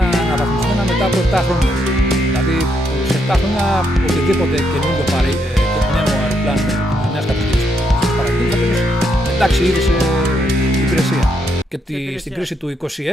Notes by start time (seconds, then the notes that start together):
Already playing: A#2 F3 A#3
0.00 kick
0.12 A#1 G#4, snare, ride
0.36 A#1, ride
0.61 A#1 A#4, ride
0.88 C5, ride
1.11 A#2, snare, ride
1.25 kick
1.35 B1 A#2 F3 A#3, ride
1.60 C2 C3 G3 C4 A#4, kick, ride
1.75 snare
1.86 G4, ride
1.99 kick
2.10 C2, snare, ride
2.35 C2, ride
2.60 C2, ride
2.85 ride
3.09 C3, snare, ride
3.34 F1 F2 C3 F3, kick, ride
3.58 F1, ride
3.84 ride
3.96 kick
4.08 F1 G#4, snare, ride
4.33 F1, ride
4.57 F1 A#4, ride
4.83 C5, ride
5.06 F2 C3 F3, snare, ride
5.20 kick
5.31 F1, ride
5.56 G#1 G#2 D#3 G#3 C5, kick, ride
5.81 D#5, kick, ride
5.89 C#5
5.94 D#5, kick
6.05 G#1, snare, ride
6.29 G#1, ride
6.54 G#1, snare
6.68 snare
6.92 high tom
7.03 G#2, mid tom
7.28 G#1 G#2 D#3 G#3, floor tom
7.41 floor tom
7.52 A#1 A#2 F3 A#3, kick, ride
7.78 ride
7.90 kick
8.02 A#1 G#4, snare, ride
8.27 A#1, ride
8.50 A#1 A#4, ride
8.75 C5, ride
9.01 A#2, snare, ride
9.14 kick
9.25 C#2 A#2 F3 A#3, ride
9.48 C2 C3 G3 C4 A#4, kick, ride
9.64 snare
9.74 G4, ride
9.88 kick
9.98 C2, snare, ride
10.24 C2, ride
10.48 C2, ride
10.74 snare, ride
10.87 snare
10.97 C3, snare, ride
11.12 snare
11.22 F1 F2 C3 F3, kick, ride
11.46 F1, ride